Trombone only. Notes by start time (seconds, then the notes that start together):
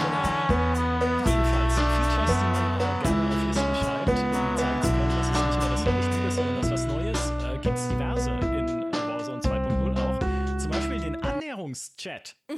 Already playing: C#4
0.75 B3
1.26 A3
2.79 F#3
3.04 E3
3.56 G#3
4.32 F#3
4.59 E3
4.84 D3